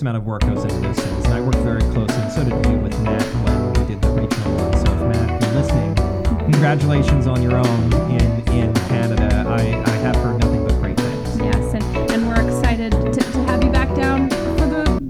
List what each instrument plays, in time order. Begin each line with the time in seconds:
0.41 analog synth bass B1, clean electric guitar B3, kick, closed hi-hat
0.56 fm electric piano B3 D4 A4 C#5
0.69 analog synth bass B1, muted clean electric guitar stroke, closed hi-hat, tambourine
0.84 clean electric guitar E4
0.97 fm electric piano B3 D4 A4 C#5, snare, clap, closed hi-hat, tambourine
1.12 analog synth bass B1
1.25 analog synth bass B2, clean electric guitar D4, kick, closed hi-hat, tambourine
1.52 analog synth bass D2, fm electric piano B3 D4 A4 C#5, clean electric guitar B3, kick, closed hi-hat, tambourine
1.80 analog synth bass B1, muted clean electric guitar stroke, kick, closed hi-hat, tambourine
1.95 clean electric guitar A3
2.08 analog synth bass B2, fm electric piano B3 D4 A4 E5, snare, clap, closed hi-hat, tambourine
2.23 clean electric guitar A3
2.36 analog synth bass B1, muted clean electric guitar stroke, closed hi-hat, tambourine
2.50 analog synth bass A#1, fm electric piano B3 D4 A4 C#5, clean electric guitar B3
2.64 analog synth bass B1, clean electric guitar B3, kick, closed hi-hat
2.91 analog synth bass B1, muted clean electric guitar stroke, closed hi-hat, tambourine
3.06 fm electric piano B3 D4 A4 C#5, clean electric guitar E4
3.19 snare, clap, closed hi-hat, tambourine
3.34 analog synth bass B1
3.47 analog synth bass B2, fm electric piano B3 D4 A4 E5, clean electric guitar D4, kick, closed hi-hat, tambourine
3.75 clean electric guitar B3, kick, closed hi-hat, tambourine
4.02 analog synth bass B1, fm electric piano B3 D4 A4 C#5, muted clean electric guitar stroke, kick, closed hi-hat, tambourine
4.18 clean electric guitar A3
4.31 snare, clap, closed hi-hat, tambourine
4.45 analog synth bass D2, clean electric guitar A3, fm electric piano B3 D4 A4 C#5
4.58 analog synth bass E2, fm electric piano G3 E4 F#4 D5, muted clean electric guitar stroke, closed hi-hat, tambourine
4.73 analog synth bass D#2, clean electric guitar B3, kick
4.86 analog synth bass E2, clean electric guitar E4, kick, closed hi-hat
5.00 fm electric piano G3 E4 F#4 D5
5.14 analog synth bass E2, muted clean electric guitar stroke, closed hi-hat, tambourine
5.29 clean electric guitar F#4
5.41 fm electric piano G3 E4 F#4 D5, snare, clap, closed hi-hat, tambourine
5.56 analog synth bass E2
5.69 analog synth bass E3, clean electric guitar D4, kick, closed hi-hat, tambourine
5.97 analog synth bass F#2, fm electric piano G3 E4 F#4 D5, clean electric guitar B3, kick, closed hi-hat, tambourine
6.25 analog synth bass E2, muted clean electric guitar stroke, kick, closed hi-hat
6.40 clean electric guitar A3
6.53 analog synth bass E3, fm electric piano G3 E4 F#4 B4, snare, clap, closed hi-hat, tambourine
6.68 clean electric guitar A3
6.80 analog synth bass F#2, muted clean electric guitar stroke, closed hi-hat, tambourine
6.95 analog synth bass D#2, fm electric piano G3 E4 F#4 D5, clean electric guitar B3
7.08 analog synth bass E2, clean electric guitar E4, kick, closed hi-hat
7.36 analog synth bass E2, muted clean electric guitar stroke, closed hi-hat, tambourine
7.51 fm electric piano G3 E4 F#4 D5, clean electric guitar F#4
7.63 snare, clap, closed hi-hat, tambourine
7.79 analog synth bass E2
7.91 analog synth bass E3, fm electric piano G3 E4 F#4 D5, clean electric guitar D4, kick, closed hi-hat, tambourine
8.19 clean electric guitar B3, kick, closed hi-hat, tambourine
8.47 analog synth bass E2, fm electric piano G3 E4 F#4 D5, muted clean electric guitar stroke, kick, closed hi-hat, tambourine
8.62 clean electric guitar A3
8.75 analog synth bass F#2, snare, clap, closed hi-hat, tambourine
8.89 analog synth bass G2, fm electric piano G3 E4 F#4 D5, clean electric guitar A3
9.03 muted clean electric guitar stroke, closed hi-hat, tambourine
9.17 analog synth bass E2, clean electric guitar B3, kick
9.30 analog synth bass B1, clean electric guitar B3, kick, closed hi-hat, tambourine
9.45 fm electric piano B3 D4 A4 C#5
9.58 analog synth bass B1, muted clean electric guitar stroke, closed hi-hat, tambourine
9.73 clean electric guitar E4
9.86 fm electric piano B3 D4 A4 E5, snare, clap, closed hi-hat, tambourine
10.01 analog synth bass B1
10.14 analog synth bass B2, clean electric guitar D4, kick, closed hi-hat, tambourine
10.41 analog synth bass D2, fm electric piano B3 D4 A4 C#5, clean electric guitar B3, kick, closed hi-hat, tambourine
10.69 analog synth bass B1, muted clean electric guitar stroke, kick, closed hi-hat, tambourine
10.84 clean electric guitar A3
10.97 analog synth bass B2, fm electric piano B3 D4 A4 B4, snare, clap, closed hi-hat, tambourine
11.12 clean electric guitar A3
11.25 analog synth bass B1, muted clean electric guitar stroke, closed hi-hat, tambourine
11.40 analog synth bass A#1, clean electric guitar B3, fm electric piano B3 D4 A4 B4
11.53 analog synth bass B1, clean electric guitar B3, kick, closed hi-hat
11.80 analog synth bass B1, muted clean electric guitar stroke, closed hi-hat, tambourine
11.95 fm electric piano B3 D4 A4 C#5, clean electric guitar E4
12.08 snare, clap, closed hi-hat, tambourine
12.23 analog synth bass B1
12.36 analog synth bass B2, fm electric piano B3 D4 A4 C#5, clean electric guitar D4, kick, closed hi-hat, tambourine
12.64 clean electric guitar B3, kick, closed hi-hat, tambourine
12.91 analog synth bass B1, fm electric piano B3 D4 A4 C#5, muted clean electric guitar stroke, kick, closed hi-hat
13.06 clean electric guitar A3
13.20 snare, clap, closed hi-hat, tambourine
13.34 analog synth bass D2, clean electric guitar A3, fm electric piano B3 D4 A4 C#5
13.47 analog synth bass E2, fm electric piano G3 E4 F#4 D5, muted clean electric guitar stroke, closed hi-hat, tambourine
13.62 analog synth bass D#2, clean electric guitar B3, kick
13.75 analog synth bass E2, clean electric guitar E4, kick, closed hi-hat, tambourine
13.89 fm electric piano G3 E4 F#4 B4
14.03 analog synth bass E2, muted clean electric guitar stroke, closed hi-hat, tambourine
14.18 clean electric guitar F#4
14.30 fm electric piano G3 E4 F#4 D5, snare, clap, closed hi-hat, tambourine
14.45 analog synth bass E2
14.58 analog synth bass E3, clean electric guitar D4, kick, closed hi-hat, tambourine
14.86 analog synth bass F#2, fm electric piano G3 E4 F#4 D5, clean electric guitar B3, kick, closed hi-hat, tambourine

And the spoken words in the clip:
amount of work goes into those things. And I worked very closely, and so did you with Matt when we did the regional one. So if Matt, you're listening, congratulations on your own in Yes. in Canada. I, I have heard nothing but great things. Yes, and, and we're excited to, to have you back down for the